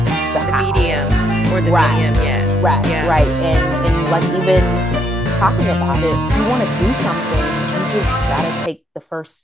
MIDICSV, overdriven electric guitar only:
0, 0, Header, 1, 2, 480
1, 0, Start_track
1, 0, Tempo, 692042
1, 528, Time_signature, 4, 2, 24, 8
1, 6007, End_track
2, 0, Start_track
2, 0, Title_t, "Overdriven electric guitar"
2, 0, Program_c, 0, 29
2, 43, Note_on_c, 0, 51, 103
2, 278, Note_off_c, 0, 51, 0
2, 290, Note_on_c, 0, 43, 73
2, 481, Note_off_c, 0, 43, 0
2, 525, Note_on_c, 0, 43, 106
2, 757, Note_off_c, 0, 43, 0
2, 760, Note_on_c, 0, 45, 97
2, 1475, Note_off_c, 0, 45, 0
2, 1488, Note_on_c, 0, 43, 109
2, 1960, Note_off_c, 0, 43, 0
2, 1966, Note_on_c, 0, 46, 108
2, 2196, Note_off_c, 0, 46, 0
2, 2199, Note_on_c, 0, 48, 99
2, 2675, Note_off_c, 0, 48, 0
2, 2676, Note_on_c, 0, 50, 96
2, 3154, Note_off_c, 0, 50, 0
2, 3156, Note_on_c, 0, 46, 97
2, 3634, Note_off_c, 0, 46, 0
2, 3644, Note_on_c, 0, 45, 100
2, 3878, Note_off_c, 0, 45, 0
2, 3884, Note_on_c, 0, 53, 93
2, 4118, Note_off_c, 0, 53, 0
2, 4124, Note_on_c, 0, 51, 107
2, 4358, Note_off_c, 0, 51, 0
2, 4367, Note_on_c, 0, 38, 81
2, 4369, Note_on_c, 0, 45, 77
2, 4373, Note_on_c, 0, 50, 85
2, 4377, Note_on_c, 0, 57, 79
2, 4377, Note_on_c, 0, 60, 82
2, 4380, Note_on_c, 0, 65, 90
2, 4484, Note_off_c, 0, 65, 0
2, 4487, Note_on_c, 0, 65, 67
2, 4490, Note_off_c, 0, 60, 0
2, 4493, Note_on_c, 0, 60, 64
2, 4496, Note_off_c, 0, 57, 0
2, 4498, Note_off_c, 0, 50, 0
2, 4499, Note_on_c, 0, 57, 59
2, 4500, Note_on_c, 0, 50, 54
2, 4726, Note_off_c, 0, 65, 0
2, 4728, Note_off_c, 0, 45, 0
2, 4729, Note_on_c, 0, 65, 64
2, 4733, Note_off_c, 0, 60, 0
2, 4736, Note_on_c, 0, 60, 66
2, 4741, Note_off_c, 0, 57, 0
2, 4743, Note_on_c, 0, 57, 57
2, 4747, Note_off_c, 0, 50, 0
2, 4750, Note_on_c, 0, 50, 53
2, 4757, Note_off_c, 0, 38, 0
2, 4851, Note_on_c, 0, 38, 81
2, 4858, Note_off_c, 0, 50, 0
2, 4858, Note_on_c, 0, 45, 87
2, 4861, Note_off_c, 0, 57, 0
2, 4861, Note_on_c, 0, 50, 85
2, 4862, Note_off_c, 0, 60, 0
2, 4864, Note_on_c, 0, 57, 89
2, 4865, Note_off_c, 0, 65, 0
2, 4865, Note_on_c, 0, 60, 89
2, 4867, Note_on_c, 0, 65, 88
2, 5086, Note_off_c, 0, 50, 0
2, 5087, Note_off_c, 0, 57, 0
2, 5088, Note_on_c, 0, 50, 66
2, 5090, Note_on_c, 0, 57, 73
2, 5094, Note_off_c, 0, 60, 0
2, 5097, Note_off_c, 0, 65, 0
2, 5097, Note_on_c, 0, 60, 68
2, 5100, Note_on_c, 0, 65, 76
2, 5195, Note_off_c, 0, 65, 0
2, 5198, Note_on_c, 0, 65, 67
2, 5202, Note_off_c, 0, 60, 0
2, 5204, Note_on_c, 0, 60, 57
2, 5209, Note_off_c, 0, 57, 0
2, 5210, Note_off_c, 0, 50, 0
2, 5212, Note_on_c, 0, 57, 63
2, 5213, Note_on_c, 0, 50, 60
2, 5333, Note_off_c, 0, 45, 0
2, 5432, Note_off_c, 0, 65, 0
2, 5435, Note_on_c, 0, 65, 64
2, 5440, Note_off_c, 0, 60, 0
2, 5443, Note_on_c, 0, 60, 52
2, 5446, Note_off_c, 0, 50, 0
2, 5446, Note_off_c, 0, 57, 0
2, 5449, Note_on_c, 0, 50, 51
2, 5449, Note_on_c, 0, 57, 57
2, 5464, Note_off_c, 0, 38, 0
2, 5561, Note_off_c, 0, 50, 0
2, 5563, Note_on_c, 0, 50, 65
2, 5566, Note_off_c, 0, 57, 0
2, 5568, Note_on_c, 0, 57, 64
2, 5571, Note_off_c, 0, 60, 0
2, 5574, Note_on_c, 0, 60, 77
2, 5577, Note_off_c, 0, 65, 0
2, 5580, Note_on_c, 0, 65, 73
2, 5688, Note_off_c, 0, 65, 0
2, 5689, Note_off_c, 0, 60, 0
2, 5691, Note_on_c, 0, 65, 72
2, 5692, Note_on_c, 0, 60, 67
2, 5693, Note_off_c, 0, 57, 0
2, 5696, Note_on_c, 0, 57, 64
2, 5702, Note_off_c, 0, 50, 0
2, 5705, Note_on_c, 0, 50, 62
2, 5800, Note_on_c, 0, 38, 89
2, 5802, Note_on_c, 0, 45, 74
2, 5803, Note_off_c, 0, 50, 0
2, 5804, Note_off_c, 0, 57, 0
2, 5806, Note_on_c, 0, 50, 80
2, 5807, Note_on_c, 0, 57, 85
2, 5810, Note_off_c, 0, 65, 0
2, 5811, Note_off_c, 0, 60, 0
2, 5813, Note_on_c, 0, 65, 85
2, 5814, Note_on_c, 0, 60, 83
2, 6007, Note_off_c, 0, 38, 0
2, 6007, Note_off_c, 0, 45, 0
2, 6007, Note_off_c, 0, 50, 0
2, 6007, Note_off_c, 0, 57, 0
2, 6007, Note_off_c, 0, 60, 0
2, 6007, Note_off_c, 0, 65, 0
2, 6007, End_track
0, 0, End_of_file